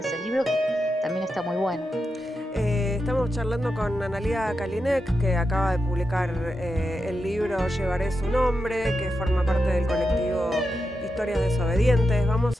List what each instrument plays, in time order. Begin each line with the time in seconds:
Already playing: steel-string acoustic guitar A#3
0.04 steel-string acoustic guitar D#3 C#5
0.46 steel-string acoustic guitar D#5
0.68 steel-string acoustic guitar A#3
1.09 steel-string acoustic guitar C#5
1.29 steel-string acoustic guitar D#3 D5
1.43 steel-string acoustic guitar D#5
1.72 steel-string acoustic guitar D#4
1.92 steel-string acoustic guitar A#3 A#4
2.36 steel-string acoustic guitar D#4
2.56 upright bass A#1, steel-string acoustic guitar A#2
2.99 steel-string acoustic guitar D4
3.18 steel-string acoustic guitar F3
3.62 steel-string acoustic guitar D4
3.81 upright bass F2, steel-string acoustic guitar F3
4.24 upright bass F2, steel-string acoustic guitar D4
4.47 steel-string acoustic guitar F3 A#4
4.89 steel-string acoustic guitar F4
5.08 upright bass A#1, steel-string acoustic guitar A#2
5.53 steel-string acoustic guitar D4
5.73 steel-string acoustic guitar F3
6.16 steel-string acoustic guitar F4
6.34 upright bass F2, steel-string acoustic guitar F3
6.76 upright bass F2, steel-string acoustic guitar D4
6.98 steel-string acoustic guitar F3 A#4
7.40 steel-string acoustic guitar F4
7.58 upright bass F1, steel-string acoustic guitar F3 A4
8.04 steel-string acoustic guitar F4
8.23 steel-string acoustic guitar F4 A4
8.67 steel-string acoustic guitar F4
8.84 upright bass C2, steel-string acoustic guitar C3 C#5
9.27 upright bass C2, steel-string acoustic guitar F4
9.46 steel-string acoustic guitar G3 C5
9.88 steel-string acoustic guitar F3 D#5
10.09 upright bass D#2, steel-string acoustic guitar D#3 A#3 A#4
10.52 steel-string acoustic guitar C#5
10.72 steel-string acoustic guitar A#3
11.16 steel-string acoustic guitar A#4
11.35 upright bass A#1, steel-string acoustic guitar D#3 A#4
11.76 upright bass A#1, steel-string acoustic guitar A#3
11.96 steel-string acoustic guitar A#3 A#4
12.37 steel-string acoustic guitar A#3